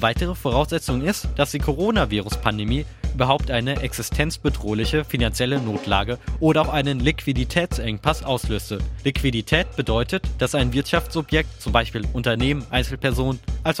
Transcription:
0.00 closed hi-hat
0.16 kick, closed hi-hat
0.36 closed hi-hat
0.51 kick, closed hi-hat
0.73 closed hi-hat
0.88 kick, cross-stick, closed hi-hat
1.09 closed hi-hat
1.24 kick, closed hi-hat
1.60 kick, closed hi-hat
1.80 closed hi-hat
1.96 kick, cross-stick, closed hi-hat
2.31 kick, cross-stick, closed hi-hat
2.51 closed hi-hat
2.68 kick, open hi-hat
2.87 closed hi-hat
3.04 kick, closed hi-hat
3.23 closed hi-hat
3.39 kick, closed hi-hat
3.60 closed hi-hat
3.76 kick, cross-stick, closed hi-hat
3.96 closed hi-hat
4.12 kick, closed hi-hat
4.48 kick, closed hi-hat
4.67 closed hi-hat
4.83 kick, cross-stick, closed hi-hat
5.04 closed hi-hat
5.19 kick
5.56 snare
5.75 snare
5.92 kick, closed hi-hat
6.11 closed hi-hat
6.27 kick, closed hi-hat
6.48 closed hi-hat
6.64 kick, cross-stick, closed hi-hat
6.84 closed hi-hat
7.00 kick, closed hi-hat
7.36 kick, closed hi-hat
7.55 closed hi-hat
7.71 kick, cross-stick, closed hi-hat
8.07 kick, cross-stick, closed hi-hat
8.27 closed hi-hat
8.43 kick, open hi-hat
8.80 kick, closed hi-hat
8.99 closed hi-hat
9.15 kick, closed hi-hat
9.36 closed hi-hat
9.52 kick, cross-stick, closed hi-hat
9.72 closed hi-hat
9.88 kick, closed hi-hat
10.09 closed hi-hat
10.24 kick, closed hi-hat
10.43 closed hi-hat
10.60 kick, cross-stick, closed hi-hat
10.95 kick, cross-stick, closed hi-hat
11.15 closed hi-hat
11.31 kick, open hi-hat
11.68 kick, closed hi-hat
11.86 closed hi-hat
12.02 kick, closed hi-hat
12.24 closed hi-hat
12.40 kick, cross-stick, closed hi-hat
12.60 closed hi-hat
12.76 kick, closed hi-hat
13.12 kick, closed hi-hat
13.31 closed hi-hat
13.48 kick, closed hi-hat

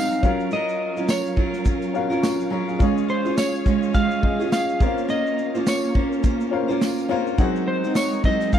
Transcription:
Already playing: F#3 G#3 C4 D#4 F#4 G#4 A#4 C5 F5 F#5 G#5
0.12 shaker
0.22 F#3 C#4 F4 F#4 A#4 F5, kick, shaker
0.40 shaker
0.51 F#3 C#4 F4 A#4 D#5, shaker
0.69 shaker
0.97 C#4 F4 A#4, shaker
1.08 C#5, snare, tambourine, shaker
1.26 shaker
1.36 F#3 C#4 F4 A#4, kick
1.54 snare, shaker
1.64 F#3 C#4 F4 A#4, kick, shaker
1.82 shaker
1.94 C#4 F4 F#4 A#4 F5, shaker
2.10 C#4 F4 A#4, shaker
2.22 F5 C#6, snare, tambourine, shaker
2.40 shaker
2.50 F#3 C#4 F4 A#4 C#5 A#5
2.68 G#4 F5, shaker
2.79 G#3 C#4 F4 G#4 C#5, kick, shaker
2.98 shaker
3.09 C5, shaker
3.25 C#4 F4 G#4, shaker
3.37 C#5, snare, tambourine, shaker
3.55 shaker
3.65 G#3 C#4 F4 G#4, kick, shaker
3.83 shaker
3.94 G#3 C#4 F4 G#4 F5, kick, shaker
4.11 shaker
4.22 F4 G#4 D#5, kick
4.39 C#4 F4 G#4, shaker
4.52 F5, snare, tambourine, shaker
4.69 shaker
4.80 A#3 C4 C#4 F4 A#4 C5 F5, kick, shaker
4.86 C#4
4.98 shaker
5.08 A#3 C#4 F4 C5 D#5, shaker
5.27 shaker
5.38 shaker
5.55 A#3 C#4 F4 C5, shaker
5.66 C#5, snare, tambourine, shaker
5.84 shaker
5.94 A#3 C#4 F4 C5, kick
6.12 shaker
6.23 A#3 C#4 F4 C5, kick, shaker
6.41 shaker
6.51 C#4 F4 A#4 C5 F5
6.68 A#3 C#4 F4 C5, shaker
6.81 snare, tambourine, shaker
6.98 shaker
7.08 A#3 C#4 F4 A#4 C5 F5
7.27 shaker
7.38 F#3 G#3 C4 D#4 F#4 G#4 C5 F#5, kick, shaker
7.56 shaker
7.68 C5
7.84 F#3 C4 D#4 C5, shaker
7.95 C#5, snare, tambourine, shaker
8.12 shaker
8.24 F#3 C4 D#4 C5 D#5, kick, shaker
8.41 snare, shaker
8.52 F#3 C4 D#4 C5 F5, kick, shaker

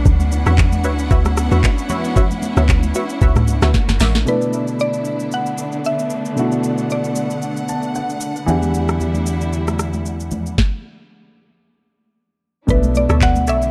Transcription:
Already playing: D4 F#5
0.05 D2 B3 C#4 E4, kick, low conga, shaker
0.20 high conga, shaker
0.32 high conga, shaker
0.46 E2 F#4 B4 C#5 E5, cross-stick, high conga, shaker
0.58 kick, clap, low conga, shaker
0.72 high conga, shaker
0.84 D2 F#4 B4 C#5 E5, shaker
0.99 shaker
1.11 D2 F#4 B4 C#5 E5, kick, shaker
1.25 cross-stick, high conga, shaker
1.37 cross-stick, shaker
1.51 E2 F#4 B4 C#5 E5, high conga, shaker
1.64 kick, clap, shaker
1.78 shaker
1.89 F#4 B4 C#5 E5, high conga, low conga, shaker
2.04 shaker
2.16 F#4 B4 C#5 E5, kick, low conga, shaker
2.31 high conga, shaker
2.42 high conga, shaker
2.57 D2 F#4 B4 C#5 E5, cross-stick, high conga, shaker
2.69 kick, clap, low conga, shaker
2.83 high conga, shaker
2.94 F#4 B4 C#5 E5, shaker
3.09 shaker
3.21 C#2 F#4 B4 C#5 E5, kick, shaker
3.36 cross-stick, mid tom, high conga, shaker
3.47 shaker
3.62 D2 F#4 B4 C#5 E5, cross-stick, snare, high conga, shaker
3.74 A#3 F#4, kick, snare, shaker
3.89 F#1, snare, shaker
4.00 A1 A#4 D5 E5, snare, open hi-hat, high conga, low conga, shaker
4.15 snare, shaker
4.25 B2 D3 A3 B3 D4 E4 B4 D5, shaker
4.41 shaker
4.53 shaker
4.67 shaker
4.79 D5, shaker
4.93 shaker
5.05 shaker
5.20 shaker
5.31 F#5, shaker
5.46 shaker
5.58 shaker
5.72 shaker
5.84 E5, shaker
5.99 shaker
6.10 shaker
6.25 shaker
6.36 B2 A3 D4 E4 F#4 F#5, shaker
6.52 shaker
6.64 shaker
6.78 shaker
6.90 D5, shaker
7.04 shaker
7.16 shaker
7.30 shaker
7.42 shaker
7.57 shaker
7.68 A5, shaker
7.83 shaker
7.95 F#5, shaker
8.10 shaker
8.21 shaker
8.36 shaker
8.46 E2 D3 E3 G3 D4 E4 G4 F#5, low conga, shaker
8.62 high conga, shaker
8.74 high conga, shaker
8.88 cross-stick, shaker
9.00 low conga, shaker
9.15 high conga, shaker
9.26 shaker
9.41 shaker
9.53 shaker
9.67 cross-stick, high conga, shaker
9.79 cross-stick, shaker
9.93 high conga, shaker
10.06 shaker
10.20 shaker
10.31 high conga, low conga, shaker
10.46 shaker
10.58 kick, snare
12.67 B1 B2 D3 A3 B3 D4 E4 B4 D5 E5, kick, low conga, shaker
12.83 high conga, shaker
12.95 D5, high conga, shaker
13.09 D2 A4 C#5 D5 E5, cross-stick, high conga, shaker
13.21 F#5, kick, clap, low conga, shaker
13.36 high conga, shaker
13.47 B1 A4 C#5 D5 E5, shaker
13.62 shaker

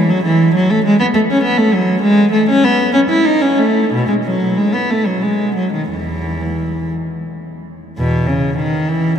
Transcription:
Already playing: E3
0.10 F#3
0.25 E3
0.55 F#3
0.71 A3
0.85 G#3
1.00 B3
1.14 A3
1.31 C#4
1.44 B3
1.58 A3
1.74 F#3
2.02 G#3
2.32 A3
2.49 C#4
2.64 B3
2.94 C#4
3.09 E4
3.25 D#4
3.42 C#4
3.58 A3
3.93 B2
4.08 G#3
4.24 F#3
4.58 G#3
4.74 B3
4.90 A3
5.06 F#3
5.22 G#3
5.56 F#3
5.73 D#3
5.90 E2 E3
7.98 E2 B2
8.27 C#3
8.57 D#3
8.89 E3

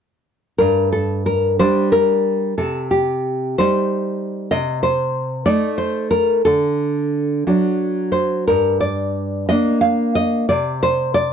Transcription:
0.58 G2 A#4
0.92 A4
1.26 A#4
1.59 G3 D4 C5
1.92 A#4
2.58 C3 A4
2.91 G4
3.58 G3 D#4 C5
4.51 C3 D#5
4.83 C5
5.46 A3 D#4 D5
5.78 C5
6.11 A#4
6.45 D3 A4
7.47 F#3 D4
8.12 C5
8.47 G2 A#4
8.80 D5
9.49 A#3 D4 D#5
9.81 F5
10.15 D#5
10.49 C3 D5
10.83 C5
11.14 D5

